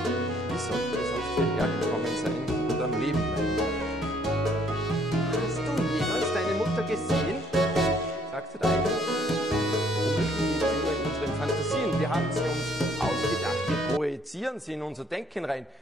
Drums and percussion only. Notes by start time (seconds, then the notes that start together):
0.05 cowbell, high conga, long guiro, maracas
0.27 high conga, maracas
0.49 cowbell, high conga, short guiro, maracas
0.71 high conga, short guiro, maracas
0.93 cowbell, high conga, long guiro, maracas
1.16 high conga, maracas
1.37 cowbell, high bongo, high conga, short guiro, maracas
1.59 cowbell, low bongo, high conga, short guiro, maracas
1.81 cowbell, long guiro, maracas
2.04 high conga, maracas
2.26 cowbell, high conga, short guiro, maracas
2.48 cowbell, high conga, low conga, short guiro, maracas
2.69 cowbell, high conga, low conga, long guiro, maracas
2.92 high conga, maracas
3.14 cowbell, high conga, short guiro, maracas
3.36 high conga, short guiro, maracas
3.57 cowbell, high conga, long guiro, maracas
3.80 high conga, maracas
4.02 cowbell, high conga, short guiro, maracas
4.24 high conga, short guiro, maracas
4.45 cowbell, high conga, long guiro, maracas
4.68 high conga, maracas
4.89 cowbell, high conga, short guiro, maracas
5.11 cowbell, high conga, short guiro, maracas
5.33 cowbell, long guiro, maracas
5.55 high conga, maracas
5.77 cowbell, high conga, short guiro, maracas
5.99 cowbell, high conga, low conga, short guiro, maracas
6.21 cowbell, high conga, long guiro, maracas
6.44 high conga, maracas
6.65 cowbell, high conga, short guiro, maracas
6.87 short guiro, maracas
7.09 cowbell, high conga, long guiro, maracas
7.53 cowbell, high conga, long guiro, maracas
7.75 cowbell, high conga, long guiro, maracas
8.63 cowbell, high conga, long guiro, maracas
8.85 cowbell, high conga, long guiro, maracas
9.08 high conga, maracas
9.29 cowbell, high conga, short guiro, maracas
9.51 cowbell, high conga, low conga, short guiro, maracas
9.73 cowbell, high conga, maracas
9.95 high conga, maracas
10.17 cowbell, high conga, short guiro, maracas
10.38 high conga, short guiro, maracas
10.60 cowbell, long guiro, maracas
10.83 high conga, maracas
11.05 cowbell, high conga, short guiro, maracas
11.26 high conga, short guiro, maracas
11.48 cowbell, high conga, long guiro, maracas
11.71 high conga, maracas
11.92 cowbell, high conga, short guiro, maracas
12.14 cowbell, high conga, short guiro, maracas
12.36 cowbell, high conga, long guiro, maracas
12.58 high conga, maracas
12.80 cowbell, high conga, short guiro, maracas
13.01 cowbell, high conga, low conga, short guiro, maracas
13.23 cowbell, high conga, low conga, long guiro, maracas
13.46 high conga, maracas
13.67 cowbell, high conga, short guiro, maracas
13.89 high conga, short guiro, maracas